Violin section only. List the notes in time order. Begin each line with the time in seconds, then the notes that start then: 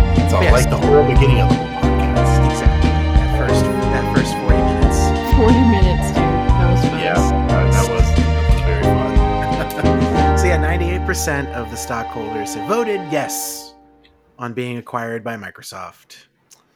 Already playing: D4 A#4 F5
0.83 D4 B4 G5
2.16 D#4 D5 G5
3.48 D#4 C5 G#5
4.82 G4 F5 A#5
6.16 D4 B4 G5
7.49 A#4 D5 F5
8.82 D#4 C5 G5
10.15 D4 A#4 G5